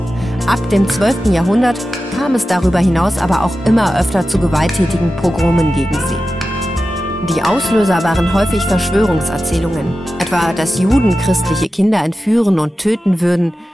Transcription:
Already playing: A#1 A#3 D4 A4
0.07 shaker
0.22 high conga
0.39 A#3 D4 F4 A4 C5, shaker
0.56 shaker
0.76 shaker
0.88 A#3 D4 F4 A4 C5, finger snap, low conga
1.09 high conga, shaker
1.23 A#3 D4 F4 A4 C5, kick, shaker
1.45 shaker
1.77 A#3 D4 F4 A4 C5, shaker
1.93 finger snap, shaker
2.12 A#3 D4 F4 A4 C5, high conga, shaker
2.48 shaker
2.61 C2 C3 A#3 D4 E4 G4 C5 E5, kick, shaker
2.83 shaker
2.97 high conga
3.15 A#3 D4 E4 G4 C5, shaker
3.32 shaker
3.52 shaker
3.65 A#3 D4 E4 G4 C5, low conga
3.85 high conga, shaker
3.99 A#3 D4 E4 G4 A#4, kick, shaker
4.21 shaker
4.34 G1 A#3 D4 E4 G4 C5, low conga
4.53 A#3 D4 E4 G4 A#4, shaker
4.69 finger snap, shaker
4.88 A#3 D4 E4 G4 D5, high conga, shaker
5.22 A#3 D4 E4 G4 C5, low conga, shaker
5.37 F1 F3 A3 E4 F4 G4 A4 C5, kick, shaker
5.57 high bongo, shaker
5.73 high conga
5.91 A3 E4 F4 G4 C5, shaker
6.08 shaker
6.28 shaker
6.40 A3 E4 F4 G4 C5, finger snap, high bongo, low conga
6.61 high conga, shaker
6.75 A3 E4 F4 G4 A4 D5, kick, shaker
6.96 shaker
7.10 high bongo
7.29 A3 E4 F4 G4 C5, shaker
7.45 E5, finger snap, shaker
7.63 A3 E4 F4 G4 C5, high conga, shaker
7.99 high bongo, shaker
8.13 F1 A3 E4 F4 G4 C5 E5, kick, shaker
8.34 high bongo, shaker
8.49 F5, high conga
8.67 A3 C4 F4 G4 C5, shaker
8.84 shaker
9.04 shaker
9.16 A3 C4 F4 G4 C5, high bongo, low conga
9.37 high conga, shaker
9.51 A3 C4 F4 G4 A4, kick, shaker
9.73 shaker
9.87 low conga
10.05 A3 C4 F4 G4 C5, shaker
10.21 finger snap, shaker
10.39 A3 E4 F4 G4 C5, high conga, shaker
10.75 high bongo, low conga, shaker
10.89 A#1 A#3 D4 F4 A4 C5 A5, kick, shaker
11.10 high bongo, shaker
11.24 high conga
11.43 A#3 D4 F4 A4 C5, shaker
11.60 shaker

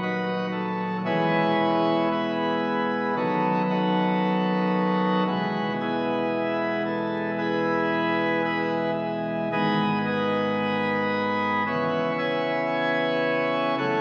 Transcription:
Already playing: D#1 D#2 F#3
0.02 D#4 F#4 B4
0.52 A4
1.05 E1 E2 E3 G#3 B3 E4 G#4 C#5
2.12 E4 G#4 B4
3.16 F#1 F#2 D#3 F#3 B3 D#4 F#4 A4
3.70 D#4 F#4 A4
5.27 E1 E2 E3 G#3 B3 F#4
5.81 B3 E4 G#4
6.86 A4
7.38 E4 G#4 B4
8.44 E4 G#4 B4
9.52 G#1 G#2 D#3 G#3 B3 G#4 B4 D#5
10.06 G#4 B4 D#5
11.67 C#3 E3 B3 C#4 B4 C#5 E5
12.18 C#5 E5 G#5
13.78 F#1 F#2 E3 A3 C#4 A4 C#5 F#5

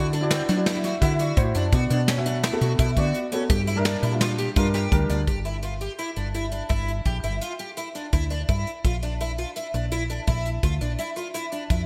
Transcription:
Already playing: D3 E4 F#4 D5
0.13 D4, closed hi-hat
0.21 E4 F#4 D5
0.31 C4, snare, closed hi-hat
0.49 F#3 D4, snare, closed hi-hat
0.57 E4 F#4 D5
0.66 E4, snare, closed hi-hat
0.84 F#4 E5, snare, closed hi-hat
1.01 D3 E4 F#4 E5 F#5, kick, closed hi-hat
1.19 F#4 D5, closed hi-hat
1.36 A2 E4 F#4 C5, kick, closed hi-hat
1.55 F#2 D4 D5, closed hi-hat
1.72 B2 B3 F#4 D5, kick, closed hi-hat
1.90 B2 D4, closed hi-hat
2.08 C#4, snare, closed hi-hat
2.16 B3 F#4 E5
2.26 D4, closed hi-hat
2.44 E4, snare, closed hi-hat
2.52 B3 F#4 A4
2.61 B2 F#4, closed hi-hat
2.79 B2 E4, kick, closed hi-hat
2.96 D3 B3 F#4 D5, kick, closed hi-hat
3.14 closed hi-hat
3.32 B3 C#4 F#4 A4, closed hi-hat
3.50 G2 G4, kick, closed hi-hat
3.67 E4, closed hi-hat
3.76 G3 D4 A#4
3.85 D4, snare, closed hi-hat
4.03 A#2 E4, closed hi-hat
4.12 G3 D4 F4
4.21 F4, snare, closed hi-hat
4.38 G4, closed hi-hat
4.56 G2 G3 D4 F4 A#4, kick, closed hi-hat
4.74 G4, snare, closed hi-hat
4.91 D2 G3 D4 A#4, kick, closed hi-hat
5.10 D2 D4, closed hi-hat
5.27 G1 G4, kick, closed hi-hat
5.45 E4, closed hi-hat
5.63 F4, closed hi-hat
5.81 G4, closed hi-hat
5.99 E4, closed hi-hat
6.16 G1 D4, closed hi-hat
6.34 E4, closed hi-hat
6.52 D4, closed hi-hat
6.69 G1 E4, kick, closed hi-hat
6.88 closed hi-hat
7.05 A#1 G4, kick, closed hi-hat
7.24 G1 E4, closed hi-hat
7.41 F4, closed hi-hat
7.59 G4, closed hi-hat
7.77 E4, closed hi-hat
7.95 D4, closed hi-hat
8.13 D2 E4, kick, closed hi-hat
8.30 D4, closed hi-hat
8.49 G2 E4, kick, closed hi-hat
8.67 closed hi-hat
8.85 A#1 F4, kick, closed hi-hat
9.03 D4, closed hi-hat
9.21 E4, closed hi-hat
9.38 F4, closed hi-hat
9.56 E4, closed hi-hat
9.74 A#1 D4, closed hi-hat
9.92 E4, closed hi-hat
10.10 D4, closed hi-hat
10.27 A#1 E4, kick, closed hi-hat
10.45 closed hi-hat
10.63 D2 F4, kick, closed hi-hat
10.81 A#1 D4, closed hi-hat
10.99 E4, closed hi-hat
11.16 F4, closed hi-hat
11.34 E4, closed hi-hat
11.52 D4, closed hi-hat
11.70 F2 E4, kick, closed hi-hat

